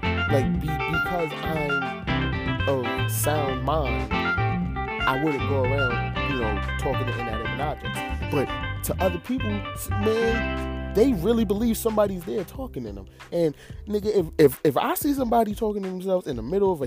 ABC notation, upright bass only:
X:1
M:4/4
L:1/16
Q:"Swing 16ths" 1/4=117
K:C
V:1 name="Upright bass" clef=bass
F,,2 A,, F, C,,2 z D,4 F,,4- F,, | C,,2 E,, C, G,,2 z A,,4 C,,4- C,, | F,,2 A,, F, C,,2 z D,3 G,,,2 A,,,2 B,,,2 | C,, z C,,4 A,,,2 z D,, C,,2 z C,, z D,, |
G,,,3 G,,,2 E,,2 z2 G,,,2 z2 G,,2 z | C,,16- | C,,16 |]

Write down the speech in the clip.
like be because I'm of sound mind I wouldn't go around you know talking to inanimate objects. But to other people man they really believe somebody's there talking to them. And nigga, if if if I see somebody talking to themselves in the middle of a